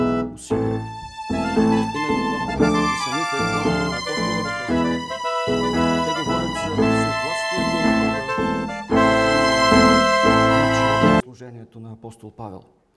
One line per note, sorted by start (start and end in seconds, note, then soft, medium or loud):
0.00 0.19 B1 soft
0.00 0.19 B2 soft
0.00 0.19 E3 soft
0.00 0.19 G#3 soft
0.00 0.19 B3 soft
0.00 0.19 G#4 soft
0.00 0.21 B4 medium
0.00 0.20 E5 medium
0.50 0.73 A1 medium
0.50 0.73 A2 medium
0.50 0.72 E3 medium
0.50 0.73 A3 medium
0.50 0.73 C4 medium
0.50 0.73 A4 medium
0.50 2.56 A5 medium
1.29 1.51 E1 soft
1.29 1.52 E2 soft
1.29 1.51 E3 soft
1.29 1.51 A3 soft
1.29 1.52 C4 soft
1.29 1.52 A4 soft
1.29 1.43 E5 medium
1.29 1.44 G#5 medium
1.44 1.55 F5 medium
1.44 1.57 A5 medium
1.55 1.78 A1 medium
1.55 1.78 A2 medium
1.55 1.77 E3 medium
1.55 1.78 A3 medium
1.55 1.78 C4 medium
1.55 1.78 A4 medium
1.71 1.82 G#5 medium
1.71 1.83 B5 medium
1.95 2.43 A5 medium
1.95 2.43 C6 medium
2.08 2.30 E1 soft
2.08 2.30 E2 soft
2.08 2.30 E3 soft
2.08 2.30 A3 soft
2.08 2.30 C4 soft
2.08 2.30 A4 soft
2.41 2.47 B1 soft
2.47 2.54 C2 soft
2.47 2.54 F5 medium
2.47 2.54 A5 medium
2.54 2.60 C#2 medium
2.59 2.82 D2 medium
2.59 2.82 D3 medium
2.59 2.82 F3 medium
2.59 2.82 A3 medium
2.59 2.82 D4 medium
2.59 2.82 A4 medium
2.59 2.68 F5 medium
2.59 2.68 A5 medium
2.59 3.60 D6 medium
2.74 2.98 A5 medium
2.74 3.01 C6 medium
3.00 3.12 G#5 medium
3.00 3.12 B5 medium
3.12 3.86 F5 medium
3.12 3.87 A5 medium
3.39 3.61 A1 soft
3.39 3.61 A2 medium
3.39 3.60 F3 soft
3.39 3.60 A3 soft
3.39 3.61 D4 soft
3.39 3.61 A4 soft
3.63 3.87 D2 medium
3.63 3.87 D3 medium
3.63 3.87 F3 medium
3.63 3.87 A3 medium
3.63 3.87 D4 medium
3.63 3.87 A4 medium
3.63 4.68 C6 medium
3.91 3.97 D5 medium
3.91 3.97 F5 medium
4.06 4.41 B4 medium
4.06 4.41 D5 medium
4.17 4.39 A1 medium
4.17 4.39 A2 soft
4.17 4.38 F3 soft
4.17 4.39 A3 soft
4.17 4.39 D4 soft
4.17 4.39 A4 soft
4.45 4.68 D5 medium
4.45 4.71 F5 medium
4.68 4.91 E2 medium
4.68 4.91 E3 medium
4.68 4.91 G#3 medium
4.68 4.91 B3 medium
4.68 4.91 G#4 medium
4.68 4.82 B4 medium
4.68 4.82 E5 medium
4.68 6.78 B5 medium
4.84 4.96 B4 medium
4.84 4.95 D5 medium
5.10 5.16 C5 medium
5.10 5.16 E5 medium
5.24 5.59 B4 medium
5.24 5.59 E5 medium
5.47 5.69 B1 soft
5.47 5.69 B2 medium
5.47 5.69 E3 soft
5.47 5.69 G#3 soft
5.47 5.69 B3 soft
5.47 5.69 G#4 soft
5.63 5.69 B4 medium
5.63 5.68 D5 medium
5.73 5.95 E2 medium
5.73 5.95 E3 medium
5.73 5.95 G#3 medium
5.73 5.95 B3 medium
5.73 5.95 G#4 medium
5.73 6.11 B4 medium
5.73 6.15 E5 medium
6.14 6.21 D5 soft
6.14 6.20 F5 medium
6.26 6.48 B1 medium
6.26 6.48 B2 soft
6.26 6.48 E3 soft
6.26 6.48 G#3 soft
6.26 6.48 B3 soft
6.26 6.48 G#4 soft
6.26 6.41 B4 medium
6.26 6.40 E5 medium
6.55 6.65 F#1 soft
6.55 6.67 E5 medium
6.55 6.66 G#5 medium
6.64 6.71 G1 medium
6.72 6.78 G#1 medium
6.78 7.00 A1 medium
6.78 7.00 A2 medium
6.78 7.00 E3 medium
6.78 7.00 A3 medium
6.78 7.00 C4 medium
6.78 7.00 A4 medium
6.78 8.37 C6 medium
6.82 8.13 E5 medium
6.82 8.35 A5 medium
7.57 7.80 E1 soft
7.57 7.80 E2 soft
7.57 7.79 E3 soft
7.57 7.79 A3 soft
7.57 7.80 C4 soft
7.57 7.80 A4 soft
7.84 8.06 A1 medium
7.84 8.06 A2 medium
7.84 8.06 E3 medium
7.84 8.06 A3 medium
7.84 8.06 C4 medium
7.84 8.07 A4 medium
8.13 8.19 C5 medium
8.13 8.19 E5 medium
8.27 8.63 A4 soft
8.27 8.64 C5 medium
8.37 8.60 E1 soft
8.37 8.60 E2 soft
8.37 8.60 E3 soft
8.37 8.60 A3 soft
8.37 8.60 C4 soft
8.37 8.60 A4 soft
8.37 8.88 A5 medium
8.68 8.80 D5 medium
8.68 8.79 F5 medium
8.89 9.67 A1 medium
8.89 9.67 A2 medium
8.89 9.66 E3 medium
8.89 9.67 A3 medium
8.89 9.68 C4 medium
8.89 9.68 E4 medium
8.89 9.68 A4 medium
8.89 10.47 C6 loud
8.96 11.20 C5 medium
8.96 11.20 E5 loud
9.71 9.94 E1 medium
9.71 9.94 E2 medium
9.71 9.94 E3 medium
9.71 9.94 A3 medium
9.71 9.94 C4 medium
9.71 9.94 E4 medium
9.71 9.94 A4 medium
10.23 10.99 A1 medium
10.23 10.99 A2 medium
10.23 10.98 E3 medium
10.23 10.99 A3 medium
10.23 10.99 C4 medium
10.23 11.00 C4 medium
10.23 10.99 E4 medium
10.23 10.99 A4 medium
10.23 11.00 A4 medium
10.51 11.03 B5 medium
11.01 11.20 D2 medium
11.01 11.20 D3 medium
11.01 11.20 F3 medium
11.01 11.20 A3 medium
11.01 11.20 D4 medium
11.01 11.20 F4 medium
11.01 11.20 A4 medium
11.01 11.20 A5 loud